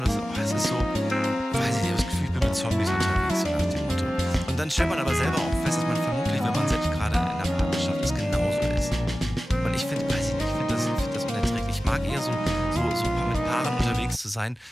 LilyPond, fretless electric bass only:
\new Staff \with { instrumentName = "Fretless electric bass" } { \clef bass \time 4/4 \key aes \mixolydian \tempo 4 = 102 aes,16 r16 aes,8 r8 aes,8. r16 c8 f16 r16 f,16 f,16 | ges,16 r16 ges,4 ges16 r16 f,16 r16 f,16 r16 f,8 f,16 r16 | e,16 r16 e,8 r8 e8. r16 gis,8 des16 r16 dis,16 dis,16 | f,16 r16 f,4 c,16 r16 bes,,16 r16 bes,,16 r16 bes,,8 aes,,16 r16 |
\key bes \dorian bes,,8 r8 bes,,8 g,,16 r16 bes,8 r8. bes,16 g,,8 | f,,8 r8 f,,8 ees,16 r16 bes,,8 r8. bes,16 bes,,8 | }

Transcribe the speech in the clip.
Das, oh, das ist so, weiß ich nicht, ich habe das Gefühl, ich bin mit Zombies unterwegs, so nach dem Motto. Und dann stellt man aber selber auch fest, dass man vermutlich, wenn man selbst gerade in einer Partnerschaft ist, genauso ist. Und ich finde, weiß ich nicht, ich finde das, finde das unerträglich. Ich mag eher so, so, so mit Paaren unterwegs zu sein,